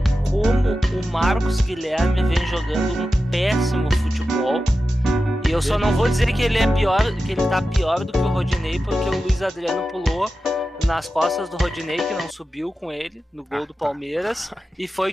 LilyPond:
<<
  \new Staff \with { instrumentName = "Upright piano" } { \time 4/4 \key fis \minor \tempo 4 = 78 r1 | r1 | r8 <cis' fis' a' cis''>16 r8. <cis' fis' a' cis''>16 r8 <a' cis''>16 <cis' fis' a' cis''>16 r8. <cis' fis' a' cis''>16 <a' cis''>16 | r8 <d' fis' b' d''>16 r8. <d' fis' b' d''>16 r8 <b' d''>16 <d' fis' b' d''>16 r8. <d' fis' b' d''>16 <b' d''>16 | }
  \new Staff \with { instrumentName = "Clean electric guitar" } { \time 4/4 \key fis \minor r8 <a cis' fis'>16 <a cis' fis'>16 r8 <a cis' fis'>16 <a cis' fis'>16 r8 <a cis' fis'>16 <a cis' fis'>16 r8 <a cis' fis'>16 <a cis' fis'>16 | r8 <b d' fis'>16 <b d' fis'>16 r8 <b d' fis'>16 <b d' fis'>16 r8 <b d' fis'>16 <b d' fis'>16 r8 <b d' fis'>16 <b d' fis'>16 | r8 <a cis' fis'>16 r2. r16 | r1 | }
  \new Staff \with { instrumentName = "Tonewheel organ" } { \time 4/4 \key fis \minor r1 | r1 | r8 <a cis' fis'>8 r8 <a cis' fis'>8 r8 <a cis' fis'>8 r8 <a cis' fis'>8 | r1 | }
  \new Staff \with { instrumentName = "Tonewheel organ" } { \clef bass \time 4/4 \key fis \minor r16 <fis, cis>16 r2. r8 | r1 | r16 <fis, cis>16 r16 <fis, cis>16 r16 <fis, cis>16 r16 <fis, cis>16 r16 <fis, cis>16 r16 <fis, cis>16 r16 <fis, cis>16 r16 <fis, cis>16 | r1 | }
  \new Staff \with { instrumentName = "Upright bass" } { \clef bass \time 4/4 \key fis \minor fis,,8 fis,,16 r16 a,,8 a,,8 r8 b,,8 a,,8. r16 | b,,4 d,8 r8 b,,8 gis,,16 r16 fis,,8 e,,8 | fis,,8 fis,,16 r16 a,,8 a,,8 r8 b,,8 a,,8. r16 | r1 | }
  \new DrumStaff \with { instrumentName = "Drums" } \drummode { \time 4/4 <hh bd>16 hh16 hh8 <hh bd ss>16 hh16 hh16 hh16 <hh bd>16 hh16 hh8 <hh bd ss>16 hh16 hho16 hh16 | <hh bd>16 hh16 hh8 <hh bd ss>16 hh16 hh8 <hh bd>16 hh16 hh8 <hh bd ss>16 hh16 hho16 <hh ss>16 | <hh bd>16 hh16 hh8 <hh bd ss>16 hh16 hh16 hh16 <hh bd>16 hh16 hh8 <hh bd ss>16 hh16 hho16 ss16 | <hh bd>16 hh16 hh8 <hh bd ss>16 hh16 hh8 <hh bd>16 hh16 hh8 <hh bd ss>16 hh16 <hho ss>16 ss16 | }
>>